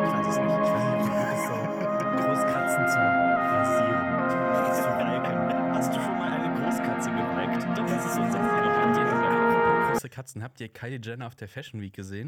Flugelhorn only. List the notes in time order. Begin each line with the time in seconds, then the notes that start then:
Already playing: C#5
1.75 D#5
2.55 F5
3.37 D#5
4.19 C5
8.31 G#4
9.13 A#4